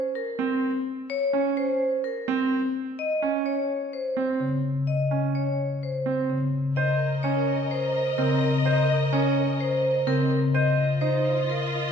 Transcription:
0.15 0.46 A#4 medium
0.39 0.69 C4 medium
1.10 1.40 C#5 medium
1.33 1.64 C#4 medium
1.57 1.88 C5 medium
2.04 2.35 A#4 medium
2.28 2.58 C4 medium
2.99 3.29 D#5 medium
3.22 3.53 C#4 medium
3.46 3.76 C#5 medium
3.93 4.24 C5 medium
4.17 4.47 C4 medium
4.40 4.71 C#3 medium
4.87 5.18 D#5 medium
5.11 5.42 C#4 soft
5.35 5.66 C#5 soft
5.83 6.13 C5 soft
6.06 6.36 C4 soft
6.30 6.60 C#3 medium
6.76 10.27 A#4 medium
6.76 7.07 C5 medium
6.76 7.07 D#5 medium
6.76 10.27 D#5 medium
7.23 7.55 C#4 medium
7.23 7.54 C#5 medium
7.71 8.02 C5 medium
8.18 8.49 C#3 medium
8.18 8.49 C4 medium
8.18 8.49 A#4 medium
8.65 8.96 C5 medium
8.65 8.96 D#5 medium
9.13 9.43 C#4 medium
9.13 9.43 C#5 medium
9.60 9.91 C5 medium
10.07 10.38 C#3 medium
10.07 10.38 C4 medium
10.07 10.38 A#4 medium
10.54 11.92 F4 medium
10.54 10.85 C5 medium
10.54 11.92 D#5 medium
10.54 10.85 D#5 medium
11.01 11.32 D#4 medium
11.01 11.32 C5 medium
11.49 11.80 A#4 medium

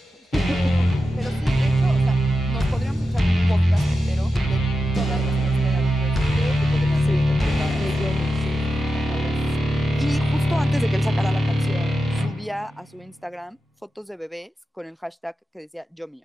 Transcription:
0.33 0.86 F1 loud
0.33 0.88 F2 loud
0.33 kick loud
0.33 snare loud
0.33 open hi-hat medium
0.90 1.43 D1 medium
0.90 1.35 D2 medium
1.20 snare soft
1.45 2.56 C2 medium
1.45 2.58 C3 loud
1.45 kick loud
1.45 open hi-hat medium
2.60 3.14 D1 medium
2.60 3.06 D2 medium
2.60 kick medium
2.60 open hi-hat medium
3.17 3.72 F1 loud
3.17 3.74 F2 loud
3.17 kick loud
3.76 4.32 D1 medium
3.76 4.23 D2 medium
3.76 open hi-hat medium
4.34 6.12 C2 medium
4.34 6.13 C3 medium
4.34 kick loud
4.95 snare loud
4.95 open hi-hat medium
6.15 7.36 D1 medium
6.15 7.37 D2 loud
6.15 kick loud
6.15 open hi-hat medium
7.39 12.14 D1 loud
7.39 12.17 D2 medium
7.39 12.18 A2 loud
7.39 12.20 D3 loud
7.39 kick medium
7.39 floor tom medium
7.39 open hi-hat medium

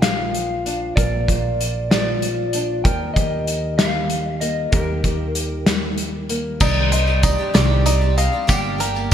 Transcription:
0.00 0.93 A#1 medium
0.00 0.93 A#2 medium
0.00 1.90 F3 soft
0.00 0.65 D4 soft
0.00 0.94 F4 soft
0.00 0.97 A#4 soft
0.00 0.95 F5 medium
0.00 snare medium
0.00 closed hi-hat medium
0.34 closed hi-hat soft
0.66 0.93 D4 soft
0.66 closed hi-hat soft
0.96 2.82 A#1 medium
0.96 2.81 A#2 medium
0.96 2.85 A#4 medium
0.96 1.89 D5 medium
0.96 kick medium
0.96 closed hi-hat medium
1.28 2.82 F4 soft
1.28 kick medium
1.28 closed hi-hat medium
1.61 closed hi-hat medium
1.91 2.85 F3 medium
1.91 2.84 D5 medium
1.91 snare medium
1.91 closed hi-hat medium
2.22 closed hi-hat soft
2.53 2.82 D4 soft
2.53 closed hi-hat soft
2.84 4.69 D#2 medium
2.84 4.69 D#3 medium
2.84 4.69 A#4 medium
2.84 3.13 G5 medium
2.84 kick medium
2.84 closed hi-hat medium
3.14 4.73 G4 soft
3.14 3.74 D#5 medium
3.14 kick medium
3.14 closed hi-hat medium
3.47 closed hi-hat soft
3.78 5.66 G3 soft
3.78 4.40 F5 medium
3.78 snare medium
3.78 closed hi-hat medium
4.10 closed hi-hat soft
4.41 6.28 A#3 soft
4.41 4.73 D#5 medium
4.41 closed hi-hat soft
4.72 6.57 D#2 medium
4.72 6.57 D#3 medium
4.72 5.04 G4 soft
4.72 5.94 A#4 medium
4.72 kick loud
4.72 closed hi-hat medium
5.04 6.58 G4 soft
5.04 kick medium
5.04 closed hi-hat soft
5.35 closed hi-hat medium
5.66 6.57 G3 soft
5.66 snare medium
5.66 closed hi-hat medium
5.98 closed hi-hat medium
6.29 6.61 A#3 soft
6.29 closed hi-hat soft
6.60 7.33 C2 medium
6.60 6.92 C3 medium
6.60 6.92 D#3 medium
6.60 6.90 G3 medium
6.60 6.91 C4 medium
6.60 6.92 D4 medium
6.60 7.22 D#4 medium
6.60 6.92 G4 medium
6.60 6.91 D5 medium
6.60 kick loud
6.60 crash medium
6.60 tambourine medium
6.92 7.08 G3 medium
6.92 7.07 C4 medium
6.92 7.07 D4 medium
6.92 7.05 G4 medium
6.92 8.17 C5 medium
6.92 7.24 D#5 medium
6.92 closed hi-hat medium
7.07 7.39 G3 soft
7.07 7.39 C4 soft
7.07 7.38 D4 soft
7.07 7.37 G4 soft
7.07 tambourine soft
7.23 7.85 D#4 medium
7.23 7.83 D5 medium
7.23 kick medium
7.23 closed hi-hat medium
7.23 tambourine loud
7.38 7.53 G3 soft
7.38 7.54 C4 soft
7.38 7.54 D4 soft
7.38 7.54 G4 soft
7.54 8.27 C2 medium
7.54 7.86 C3 medium
7.54 7.86 D#3 medium
7.54 7.84 G3 medium
7.54 7.85 C4 medium
7.54 7.86 D4 medium
7.54 7.86 G4 medium
7.54 8.49 D5 medium
7.54 snare loud
7.54 closed hi-hat medium
7.54 tambourine soft
7.85 8.02 G3 medium
7.85 8.01 C4 medium
7.85 8.00 D4 medium
7.85 8.49 D#4 medium
7.85 8.00 G4 medium
7.85 8.16 D5 medium
7.85 closed hi-hat medium
7.85 tambourine medium
8.01 8.33 G3 soft
8.01 8.33 C4 soft
8.01 8.32 D4 soft
8.01 8.31 G4 medium
8.18 8.49 D#5 medium
8.18 8.48 F5 medium
8.18 closed hi-hat medium
8.18 tambourine soft
8.32 8.47 G3 soft
8.32 8.48 C4 soft
8.32 8.47 D4 soft
8.32 8.48 G4 soft
8.47 9.14 G1 medium
8.47 8.80 G2 medium
8.47 8.80 D3 medium
8.47 8.77 G3 medium
8.47 8.78 A#3 medium
8.47 8.79 D4 medium
8.47 8.80 G4 medium
8.47 9.11 G4 medium
8.47 9.14 G5 medium
8.47 kick loud
8.47 closed hi-hat medium
8.47 tambourine loud
8.78 8.95 G3 medium
8.78 8.95 A#3 medium
8.78 8.94 D4 medium
8.78 8.94 G4 medium
8.78 9.14 A#4 medium
8.78 closed hi-hat medium
8.95 9.14 G3 soft
8.95 9.14 A#3 soft
8.95 9.14 D4 soft
8.95 9.14 G4 soft
8.95 tambourine soft

